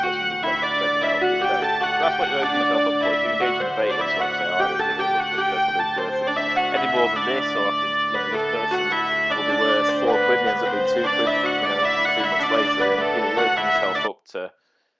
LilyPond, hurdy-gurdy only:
\new Staff \with { instrumentName = "Hurdy-gurdy" } { \time 6/8 \key d \mixolydian \tempo 4. = 102 fis''4 e''8 d''4 e''8 | fis''8 g''8 a''8 fis''8 g''8 fis''8 | d''8 d''4 e''4 fis''8 | c''8. d''16 e''8 fis''4 g''8 |
a''8 g''8 fis''8 g''4 a''8 | c''8. d''16 e''8 fis''8 e''4 | d''2~ d''8 b'8 | a'4 fis''8 e''4 d''8 |
d''4 c''8 b'4 b'8 | c''4 d''8 e''8 fis''8 d''8 | e''8 fis''8 e''8 d''4 b'8 | a'4 fis''8 e''4 d''8 | }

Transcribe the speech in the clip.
So somebody dred- dredged that up the other day. But that's what you open yourself up for. If you engage in debate and sort of say, "Oh, I don't think any this person will be worth any more than this," or I think you know this person will be worth four quid and he ends up being two quid, you know, three months later, then you know you're opening yourself up to,